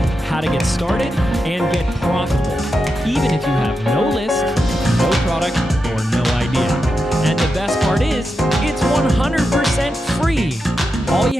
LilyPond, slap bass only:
\new Staff \with { instrumentName = "Slap bass" } { \clef bass \time 4/4 \key bes \minor \tempo 4 = 106 bes,,8 r16 bes,,16 bes,,8 c,8 bes,,8 r4 f,,8 | ges,,8 r16 ges,,16 ges,,8 aes,,8 r2 | bes,,8 bes,,8 bes,8 r16 bes,,16 r16 bes,16 r16 bes,,16 r16 c,16 f,,16 ges,,16 | aes,,8 aes,,8 aes,8 r16 aes,,16 r16 aes,16 r16 aes,,16 aes,16 r16 bes,,16 aes,,16 |
bes,,8 bes,,8 bes,8 r16 bes,,16 r16 bes,16 r16 bes,,16 r16 des,16 ges,,16 f,,16 | }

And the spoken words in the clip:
how to get started and get profitable, even if you have no list, no product, or no idea. And the best part is, it's 100% free. All you